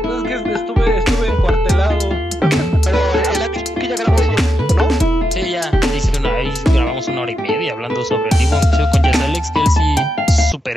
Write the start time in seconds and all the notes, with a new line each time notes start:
Already playing: E1
0.04 E4
0.24 F4
0.45 F4
0.55 cross-stick
0.76 E1 G4
0.87 A4
1.07 E1, snare, clap
1.28 E2 B4
1.38 E1
1.49 E1 A4, cross-stick
1.69 D2 G4, closed hi-hat
1.90 F4
2.00 closed hi-hat
2.11 F4
2.21 F2
2.31 D2, closed hi-hat
2.42 D3 G4
2.52 A4, snare, clap, closed hi-hat
2.62 F3
2.73 D2
2.83 closed hi-hat
2.93 B4
3.14 A4
3.24 closed hi-hat
3.35 G4, closed hi-hat
3.56 F4
3.66 closed hi-hat
3.76 F4
3.97 closed hi-hat
4.07 D2 G4
4.18 A4, closed hi-hat
4.28 A2
4.38 D2, snare, clap, closed hi-hat
4.59 D3 B4
4.69 D2, closed hi-hat
4.80 A4, cross-stick
4.90 snare
5.00 E1 E4, closed hi-hat
5.21 F4
5.31 G1, closed hi-hat
5.42 F4
5.62 closed hi-hat
5.73 E1 G4
5.83 A4, snare, clap, closed hi-hat
6.04 E1
6.14 closed hi-hat
6.24 B4
6.45 A4
6.55 closed hi-hat
6.66 E4, kick, snare
6.87 F4
7.07 F4
7.38 G4
7.49 A4
7.90 B4
8.11 A4
8.31 D2 G5, closed hi-hat, crash
8.52 F2 F5
8.62 D2, closed hi-hat
8.73 F5
8.93 D2, closed hi-hat
9.04 G5
9.14 A5, snare, clap, closed hi-hat
9.35 closed hi-hat
9.45 E2
9.56 B5
9.66 D2, closed hi-hat
9.76 A5
9.97 D3 G5, closed hi-hat
10.17 F5
10.28 D2, closed hi-hat
10.38 F5